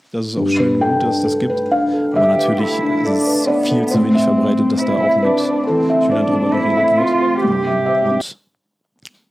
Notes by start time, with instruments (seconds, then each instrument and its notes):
0.37 felt piano G2
0.60 felt piano B4
0.81 felt piano A4 G5
1.03 felt piano D4
1.25 felt piano A4
1.50 felt piano B4
1.71 felt piano D4 F5
1.93 felt piano A4
2.15 felt piano D3 E5, cello G4
2.38 felt piano B4
2.60 cello E4, felt piano A4
2.82 felt piano D4
3.05 cello D4, felt piano A4
3.26 felt piano B4
3.47 cello B3, felt piano D4 D5
3.71 felt piano A4
3.91 felt piano A2 C5, cello C4
4.15 felt piano E5
4.38 felt piano C5
4.60 felt piano C4
4.79 cello E4, felt piano C5
5.02 felt piano E5
5.22 felt piano C4 B4, cello D4
5.45 felt piano C5
5.67 felt piano E3 A4, cello C4
5.90 felt piano E5
6.10 cello D4, felt piano C5
6.32 felt piano C4
6.53 cello E4, felt piano C5
6.77 felt piano E5
6.97 felt piano C4, cello F4
7.21 felt piano C5
7.41 felt piano C2, cello G4
7.67 felt piano E5
7.86 felt piano C5 E5
8.11 felt piano C4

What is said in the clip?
Das ist auch schön und gut, dass es das gibt. Aber natürlich ist es viel zu wenig verbreitet, dass da auch mit Schülern drüber geredet wird. Ähm, und